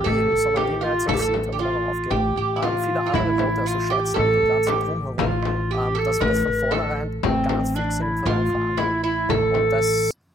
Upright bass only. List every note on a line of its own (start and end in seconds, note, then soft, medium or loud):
0.06 0.30 A1 medium
0.32 1.05 A1 medium
1.08 2.07 A1 medium
2.11 2.35 A1 medium
2.36 3.09 A1 medium
3.14 4.12 A1 medium
4.17 4.41 A1 medium
4.42 5.15 A1 medium
5.19 6.17 A1 medium
6.21 6.45 A1 loud
6.47 7.20 A1 medium
7.24 8.23 A1 medium
8.25 8.50 A1 loud
8.52 9.25 A1 medium
9.30 10.11 A1 medium